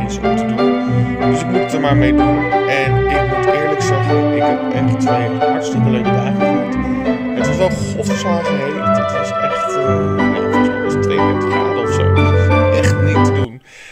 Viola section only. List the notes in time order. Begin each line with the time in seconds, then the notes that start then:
0.24 G4
0.58 G4
1.21 G4
1.55 G4
2.18 G4
2.51 G4
3.14 G4
3.47 G4
4.10 A4
4.43 A4
5.07 A4
5.41 A4
6.05 G4
6.40 G4
7.04 A4
7.40 B4
8.09 C5
8.45 B4
8.79 E5
8.96 D5
9.14 E5
9.68 E5
10.19 D4
10.53 D4
11.18 D4
11.52 D4
12.16 D4
12.50 D4
13.15 D4